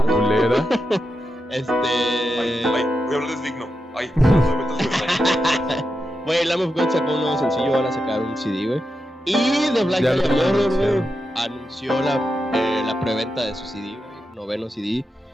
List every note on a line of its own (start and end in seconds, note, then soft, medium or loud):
0.00 0.08 B3 medium
0.00 0.08 D#4 medium
0.00 0.09 F#4 medium
0.00 0.09 B4 medium
0.08 1.27 B3 medium
0.08 1.28 D#4 medium
0.08 1.28 F#4 medium
0.08 1.28 B4 medium
1.68 2.58 B3 medium
1.68 2.58 D#4 medium
1.68 2.58 F#4 medium
1.68 2.58 B4 medium
2.64 3.83 C4 medium
2.64 3.83 E4 medium
2.64 3.84 A4 medium
2.64 3.84 B4 loud
4.24 5.13 C4 medium
4.24 5.13 E4 medium
4.24 5.13 A4 medium
4.24 5.14 B4 medium
5.19 6.38 C4 medium
5.19 6.39 E4 medium
5.19 6.39 A4 medium
5.19 6.39 B4 medium
6.79 7.68 C4 medium
6.79 7.68 E4 medium
6.79 7.11 A4 medium
6.79 7.11 B4 medium
7.27 7.42 D5 medium
7.27 7.42 G5 medium
7.43 7.58 B4 medium
7.43 7.58 E5 medium
7.59 7.73 G4 medium
7.59 7.73 C5 medium
7.73 8.93 C4 medium
7.73 8.93 D4 medium
7.73 8.94 G4 medium
7.73 8.94 C5 medium
9.34 10.23 C4 medium
9.34 10.24 D4 medium
9.34 10.24 G4 medium
9.34 10.24 D5 medium
10.29 11.49 C4 medium
10.29 11.49 D4 medium
10.29 11.49 G4 medium
10.29 11.49 C5 loud
11.89 12.51 C4 medium
11.89 12.53 D4 medium
11.89 12.52 G4 medium
11.89 12.54 C5 loud
11.89 12.05 B5 medium
12.05 12.20 A5 medium
12.21 12.51 G5 medium
12.53 13.72 C4 medium
12.53 13.72 F4 medium
12.53 13.73 G4 medium
12.53 13.73 A4 loud
12.53 12.83 F5 medium